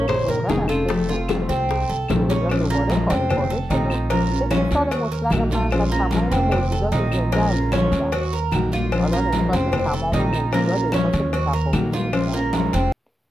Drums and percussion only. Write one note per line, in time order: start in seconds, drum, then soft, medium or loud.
0.08 high bongo medium
0.08 high conga soft
0.08 low conga medium
0.08 long guiro medium
0.08 claves medium
0.28 high conga soft
0.28 low conga medium
0.48 high bongo soft
0.48 low bongo medium
0.48 high conga soft
0.48 short guiro medium
0.68 high bongo soft
0.68 short guiro medium
0.68 claves medium
0.89 high bongo medium
0.89 long guiro medium
1.09 high bongo soft
1.09 high conga soft
1.28 high bongo medium
1.28 high conga loud
1.28 short guiro medium
1.28 claves medium
1.49 high bongo soft
1.49 high conga soft
1.49 short guiro medium
1.69 high bongo medium
1.69 high conga soft
1.69 long guiro medium
1.89 high conga soft
2.08 high bongo soft
2.08 low bongo medium
2.08 high conga medium
2.08 short guiro medium
2.08 claves medium
2.29 high bongo medium
2.29 high conga medium
2.29 short guiro medium
2.49 cowbell loud
2.49 high conga soft
2.49 long guiro medium
2.49 claves medium
2.70 high conga soft
2.90 cowbell medium
2.90 high conga loud
2.90 short guiro medium
3.10 cowbell medium
3.10 high conga soft
3.10 short guiro medium
3.30 cowbell loud
3.30 high conga soft
3.30 low conga medium
3.30 long guiro medium
3.30 claves medium
3.50 high conga soft
3.71 cowbell medium
3.71 short guiro medium
3.90 high conga soft
3.90 short guiro medium
3.90 claves medium
4.10 cowbell loud
4.10 high conga soft
4.10 long guiro medium
4.30 high conga soft
4.51 cowbell medium
4.51 high conga loud
4.51 short guiro medium
4.51 claves medium
4.71 cowbell medium
4.71 high conga soft
4.71 short guiro medium
4.91 cowbell loud
4.91 high conga soft
4.91 long guiro medium
5.11 high conga soft
5.30 cowbell medium
5.30 high conga medium
5.30 short guiro medium
5.30 claves medium
5.50 high conga medium
5.50 short guiro medium
5.70 cowbell loud
5.70 high conga soft
5.70 long guiro medium
5.70 claves medium
5.91 high conga soft
6.11 cowbell medium
6.11 high conga loud
6.11 short guiro medium
6.31 cowbell medium
6.31 high conga soft
6.31 short guiro medium
6.51 cowbell loud
6.51 high conga soft
6.51 low conga medium
6.51 long guiro medium
6.51 claves medium
6.71 high conga soft
6.91 cowbell medium
6.91 high conga soft
6.91 short guiro medium
7.12 high conga soft
7.12 short guiro medium
7.12 claves medium
7.32 cowbell loud
7.32 high conga soft
7.32 long guiro medium
7.72 cowbell medium
7.72 high conga loud
7.72 short guiro medium
7.72 claves medium
7.92 cowbell medium
7.92 high conga soft
7.92 short guiro medium
8.12 cowbell loud
8.12 high conga soft
8.12 long guiro medium
8.33 high conga soft
8.52 cowbell medium
8.52 high conga medium
8.52 short guiro medium
8.52 claves medium
8.72 high conga medium
8.72 short guiro medium
8.92 cowbell loud
8.92 long guiro medium
8.92 claves medium
9.32 cowbell medium
9.32 high conga loud
9.32 short guiro medium
9.53 cowbell medium
9.53 high conga soft
9.53 short guiro medium
9.72 cowbell loud
9.72 high conga soft
9.72 low conga medium
9.72 long guiro medium
9.72 claves medium
9.92 high conga soft
10.13 cowbell medium
10.13 high conga soft
10.13 short guiro medium
10.32 high conga soft
10.32 short guiro medium
10.32 claves medium
10.52 cowbell loud
10.52 high conga soft
10.52 long guiro medium
10.72 high conga soft
10.92 cowbell medium
10.92 high conga loud
10.92 short guiro medium
10.92 claves medium
11.12 cowbell medium
11.12 high conga soft
11.12 short guiro medium
11.32 cowbell loud
11.32 high conga soft
11.32 long guiro medium
11.53 high conga soft
11.73 cowbell medium
11.73 high conga medium
11.73 short guiro medium
11.73 claves medium
11.92 high conga medium
11.92 short guiro medium
12.13 cowbell loud
12.13 high conga soft
12.13 long guiro medium
12.13 claves medium
12.33 high conga soft
12.53 cowbell medium
12.53 high conga loud
12.53 short guiro medium
12.73 cowbell medium
12.73 high conga soft
12.73 short guiro medium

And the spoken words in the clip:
رو فورا از بین برد. دنیا دوباره پاره پاره شد و اتصال مطلق من و تمام موجودات زنده از میون رفت. حالا نسبت به تمام موجودات احساس بیتفاوتی می‌کردم.